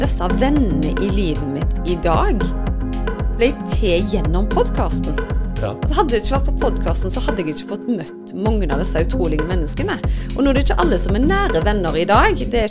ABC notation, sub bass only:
X:1
M:4/4
L:1/16
Q:"Swing 16ths" 1/4=114
K:Fm
V:1 name="Sub bass" clef=bass
E,,, z F,,,2 z F,,,2 z F,,,2 z2 F,,,2 z F,,,- | F,,, z F,,,2 z F,,,2 z F,,,2 z2 F,,,2 z F,,,- | F,,, z F,,,2 z F,,,2 z F,,,2 z2 F,,,2 z F,,,- | F,,, z F,,,2 z F,,,2 z8 z |
z2 F,,,2 z F,,,2 z F,,,2 z2 F,,,2 z F,,,- | F,,, z F,,,2 z F,,,2 z F,,,2 z2 F,,,2 z F,,, |]